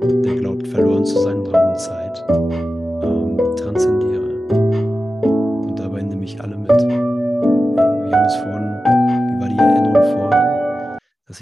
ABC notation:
X:1
M:3/4
L:1/8
Q:1/4=82
K:Bm
V:1 name="Felt piano"
G2 A B e2 | d3 B F2 | G2 A z3 | d3 e f2 |
g2 g d f2 |]
V:2 name="Felt piano"
B,,2 [A,DG]4 | E,,2 [^G,B,E]4 | A,,2 [A,CE]4 | B,,2 [A,B,D]4 |
B,,2 [A,B,D]4 |]